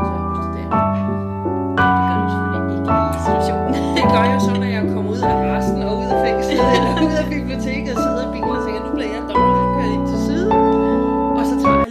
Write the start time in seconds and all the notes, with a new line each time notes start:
Already playing: E2 D5 G5 B5 D6
0.01 G3
0.38 E4
0.71 G2 E5 A5 C#6 E6
1.08 G3
1.45 C#4 F#4
1.78 F#2 F#5 B5 D6 F#6
2.16 G#3
2.54 C#4 E4
2.88 E2 E5 A5 C#6 E6
3.25 G3 A4 D5 F#5 A5
3.66 C#4 E4
4.01 G2 B4 E5 G5 B5
4.42 G3
4.82 D4 F#4
5.23 C2 A4 D5 F#5 A5
5.67 G3
6.11 E4 G4 C5 E5 G5
6.58 B1 B4 E5 G5 B5
7.05 D4
7.53 A3
7.96 D4 E5 E6
8.43 B3 A4 A5
8.48 B5 D6
8.54 F#6
8.93 D4
9.35 B1 B4 B5
9.75 C#4
10.14 A3
10.51 C#4 A4 A5
10.91 B3
11.30 C#4
11.65 C#2 C#5 C#6